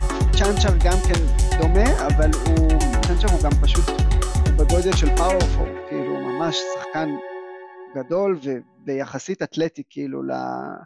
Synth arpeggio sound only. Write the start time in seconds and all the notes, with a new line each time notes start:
0.33 F#4
0.44 F#4
0.57 F#4
0.92 F#4
1.52 F#4
1.62 F#4
1.75 F#4
2.10 F#4
2.70 F#4
2.81 F#4
2.93 F#4
3.28 F#4
3.88 F#4
3.99 F#4
4.11 F#4
4.46 F#4
4.70 F#5
5.06 F#4
5.17 F#4
5.30 C#4
5.40 F#4